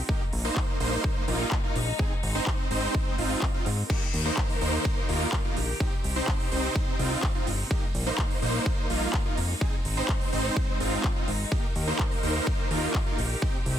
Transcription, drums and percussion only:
0.09 kick
0.33 open hi-hat
0.56 kick, clap
0.80 open hi-hat
1.04 kick
1.28 open hi-hat
1.52 kick, clap
1.76 open hi-hat
1.99 kick
2.23 open hi-hat
2.47 kick, clap
2.71 open hi-hat
2.95 kick
3.18 open hi-hat
3.42 kick, clap
3.66 open hi-hat
3.90 kick, crash, ride
4.14 open hi-hat
4.37 kick, clap, ride
4.49 open hi-hat
4.61 open hi-hat
4.85 kick, ride
5.09 open hi-hat
5.33 kick, clap, ride
5.57 open hi-hat
5.80 kick, ride
6.04 open hi-hat
6.28 kick, clap, ride
6.40 open hi-hat
6.52 open hi-hat
6.76 kick, ride
6.99 open hi-hat
7.23 kick, clap, ride
7.47 open hi-hat
7.71 kick, ride
7.95 open hi-hat
8.18 kick, clap, ride
8.30 open hi-hat
8.42 open hi-hat
8.66 kick, ride
8.90 open hi-hat
9.13 kick, clap, ride
9.37 open hi-hat
9.61 kick, ride
9.85 open hi-hat
10.09 kick, clap, ride
10.21 open hi-hat
10.33 open hi-hat
10.57 kick, ride
10.80 open hi-hat
11.04 kick, clap, ride
11.28 open hi-hat
11.52 kick, ride
11.76 open hi-hat
11.99 kick, clap, ride
12.11 open hi-hat
12.23 open hi-hat
12.47 kick, ride
12.71 open hi-hat
12.94 kick, clap, ride
13.18 open hi-hat
13.42 kick, ride
13.66 open hi-hat

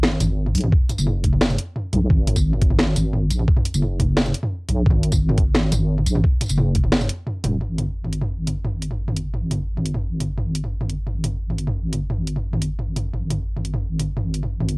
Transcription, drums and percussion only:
0.03 snare, mid tom
0.20 closed hi-hat, mid tom, tambourine
0.46 mid tom
0.55 closed hi-hat, tambourine
0.58 closed hi-hat
0.61 closed hi-hat, mid tom
0.72 kick
0.89 closed hi-hat, mid tom, tambourine
0.98 tambourine
1.07 mid tom
1.24 kick, closed hi-hat
1.33 mid tom
1.41 snare
1.50 mid tom, tambourine
1.58 closed hi-hat
1.76 mid tom
1.93 closed hi-hat, mid tom
2.10 kick, mid tom
2.27 closed hi-hat, mid tom
2.36 kick, tambourine
2.53 mid tom
2.62 kick, closed hi-hat
2.70 mid tom
2.79 snare
2.96 closed hi-hat, mid tom, tambourine
3.13 mid tom
3.30 closed hi-hat, tambourine
3.39 mid tom
3.48 kick
3.57 mid tom
3.65 closed hi-hat, tambourine
3.74 tambourine
3.82 mid tom
4.00 kick, closed hi-hat, mid tom
4.17 snare
4.26 mid tom, tambourine
4.34 closed hi-hat
4.43 mid tom
4.69 closed hi-hat, mid tom
4.86 kick
4.90 mid tom
5.03 closed hi-hat
5.12 kick, mid tom, tambourine
5.29 mid tom
5.38 kick, closed hi-hat
5.55 snare, mid tom
5.72 closed hi-hat, mid tom, tambourine
5.98 mid tom
6.06 closed hi-hat, tambourine
6.15 mid tom
6.24 kick
6.41 closed hi-hat, mid tom, tambourine
6.44 tambourine
6.46 tambourine
6.48 closed hi-hat, tambourine
6.51 tambourine
6.56 mid tom, tambourine
6.75 kick, closed hi-hat
6.84 mid tom
6.92 snare
7.01 mid tom, tambourine
7.09 closed hi-hat
7.27 mid tom
7.44 closed hi-hat, mid tom
7.61 mid tom
7.78 closed hi-hat, mid tom
8.05 mid tom
8.13 closed hi-hat
8.22 mid tom
8.47 closed hi-hat, mid tom
8.65 mid tom
8.82 closed hi-hat
8.91 mid tom
9.08 mid tom
9.17 closed hi-hat
9.34 mid tom
9.51 closed hi-hat, mid tom
9.77 mid tom
9.86 closed hi-hat
9.94 mid tom
10.20 closed hi-hat, mid tom
10.38 mid tom
10.55 closed hi-hat
10.64 mid tom
10.81 mid tom
10.89 closed hi-hat
11.07 mid tom
11.24 closed hi-hat, mid tom
11.50 mid tom
11.58 closed hi-hat
11.67 mid tom
11.93 closed hi-hat, mid tom
12.10 mid tom
12.27 closed hi-hat
12.36 mid tom
12.53 mid tom
12.62 closed hi-hat
12.79 mid tom
12.96 closed hi-hat, mid tom
13.13 mid tom
13.30 closed hi-hat, mid tom
13.57 mid tom
13.65 closed hi-hat
13.74 mid tom
13.99 closed hi-hat, mid tom
14.17 mid tom
14.34 closed hi-hat
14.43 mid tom
14.60 mid tom
14.69 closed hi-hat

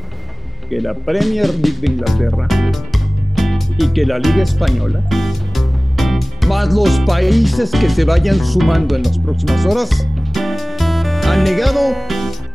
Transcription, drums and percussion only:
1.20 snare
1.44 snare
1.64 snare
1.87 mid tom
2.07 closed hi-hat
2.51 closed hi-hat
2.74 closed hi-hat
2.94 kick, cross-stick, closed hi-hat
3.38 closed hi-hat
3.61 closed hi-hat
3.80 closed hi-hat
4.24 closed hi-hat
4.47 closed hi-hat
4.67 kick, cross-stick, closed hi-hat
5.11 open hi-hat
5.35 closed hi-hat
5.55 closed hi-hat
5.99 closed hi-hat
6.22 closed hi-hat
6.42 kick, cross-stick, closed hi-hat
6.86 closed hi-hat
7.09 closed hi-hat
7.30 snare
7.44 snare
7.74 snare
7.88 snare
8.17 kick, mid tom
8.31 snare
8.61 floor tom
8.75 floor tom
8.90 floor tom
9.04 closed hi-hat
9.48 closed hi-hat
9.71 closed hi-hat
9.91 kick, cross-stick, closed hi-hat
10.34 closed hi-hat
10.58 closed hi-hat
10.79 closed hi-hat
11.22 closed hi-hat
11.46 closed hi-hat
11.66 kick, cross-stick, closed hi-hat
12.10 open hi-hat
12.33 closed hi-hat

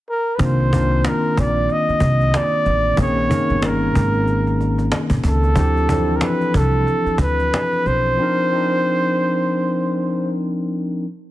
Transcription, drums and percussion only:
0.39 cajon bass
0.60 cajon slap
0.73 cajon bass
0.91 cajon slap
1.05 cajon slap
1.24 cajon slap
1.37 cajon bass
1.55 cajon slap
1.69 cajon slap
1.89 cajon slap
2.00 cajon bass
2.20 cajon slap
2.34 cajon slap
2.52 cajon slap
2.65 cajon slap
2.85 cajon slap
2.97 cajon bass
3.18 cajon slap
3.31 cajon bass
3.50 cajon slap
3.62 cajon slap
3.82 cajon slap
3.95 cajon bass
4.13 cajon slap
4.27 cajon slap
4.47 cajon slap
4.61 cajon slap
4.78 cajon slap
4.92 cajon slap
5.10 cajon bass
5.24 cajon bass
5.43 cajon slap
5.56 cajon bass
5.77 cajon slap
5.89 cajon bass
6.08 cajon slap
6.21 cajon slap
6.41 cajon slap
6.54 cajon bass
6.72 cajon slap
6.87 cajon slap
7.06 cajon slap
7.18 cajon bass
7.39 cajon slap
7.54 cajon slap
7.72 cajon slap
7.86 cajon slap
8.06 cajon slap

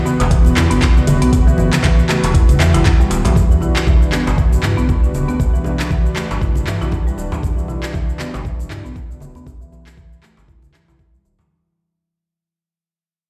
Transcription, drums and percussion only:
0.05 muted conga, djembe tone, high conga, shaker
0.20 closed hi-hat, djembe slap, shaker
0.31 kick, closed hi-hat, djembe tone, shaker
0.45 muted conga, shaker
0.56 clap, closed hi-hat, high conga, djembe tone, shaker
0.71 closed hi-hat, shaker
0.81 kick, clap, closed hi-hat, muted conga, djembe tone, shaker
0.96 mid tom, shaker
1.07 closed hi-hat, djembe tone, high conga, shaker
1.22 closed hi-hat, muted conga, shaker
1.33 kick, closed hi-hat, djembe tone, djembe bass, shaker
1.47 mid tom, shaker
1.58 djembe tone, low conga, shaker
1.73 clap, closed hi-hat, mid tom, muted conga, shaker
1.83 kick, clap, closed hi-hat, djembe tone, high conga, low conga, shaker
1.99 shaker
2.08 clap, closed hi-hat, high conga, djembe tone, shaker
2.24 closed hi-hat, djembe slap, shaker
2.34 kick, closed hi-hat, djembe tone, shaker
2.49 closed hi-hat, muted conga, high conga, shaker
2.60 clap, closed hi-hat, djembe tone, shaker
2.73 closed hi-hat, djembe slap, high conga, shaker
2.85 kick, clap, closed hi-hat, muted conga, djembe tone, low conga, shaker
3.01 shaker
3.10 closed hi-hat, djembe slap, djembe tone, shaker
3.25 closed hi-hat, djembe slap, muted conga, low conga, shaker
3.35 kick, djembe tone, djembe bass, shaker
3.51 shaker
3.61 djembe tone, shaker
3.76 clap, muted conga, shaker
3.87 kick, high conga, djembe tone, shaker
4.02 shaker
4.12 clap, muted conga, high conga, djembe tone, shaker
4.27 djembe slap, shaker
4.38 kick, djembe tone, shaker
4.53 muted conga, shaker
4.62 clap, high conga, djembe tone, shaker
4.78 shaker
4.89 kick, muted conga, djembe tone, shaker
5.04 shaker
5.15 djembe tone, high conga, shaker
5.29 muted conga, shaker
5.39 kick, djembe tone, djembe bass, shaker
5.55 shaker
5.64 djembe tone, shaker
5.79 clap, muted conga, shaker
5.90 kick, high conga, djembe tone, shaker
6.06 shaker
6.16 clap, djembe tone, shaker
6.31 djembe slap, shaker
6.41 kick, djembe tone, shaker
6.55 muted conga, high conga, shaker
6.67 clap, djembe tone, shaker
6.81 djembe slap, high conga, shaker
6.92 kick, muted conga, djembe tone, low conga, shaker
7.07 shaker
7.18 djembe tone, shaker
7.32 djembe slap, muted conga, low conga, shaker
7.43 kick, djembe tone, djembe bass, shaker
7.58 shaker
7.68 djembe tone, shaker
7.82 clap, muted conga, shaker
7.93 kick, djembe tone, high conga, shaker
8.09 shaker
8.19 clap, muted conga, high conga, djembe tone, shaker
8.34 djembe slap, shaker
8.45 kick, djembe tone, shaker
8.60 muted conga, shaker
8.70 clap, djembe tone, high conga, shaker
8.86 shaker
8.95 kick, muted conga, djembe tone, shaker
9.11 shaker
9.20 high conga, djembe tone, shaker
9.35 muted conga, shaker
9.46 kick, djembe tone, djembe bass, shaker
9.62 shaker
9.73 djembe tone, shaker
9.86 clap, muted conga, shaker
9.97 kick, high conga, djembe tone, shaker
10.13 shaker
10.22 clap, djembe tone, shaker
10.37 djembe slap, shaker
10.48 kick, djembe tone, shaker
10.62 muted conga, high conga, shaker
10.74 clap, djembe tone, shaker
10.88 djembe slap, high conga, shaker
10.99 kick, muted conga, djembe tone, low conga, shaker
11.14 shaker
11.25 djembe tone, shaker
11.39 djembe slap, muted conga, low conga, shaker

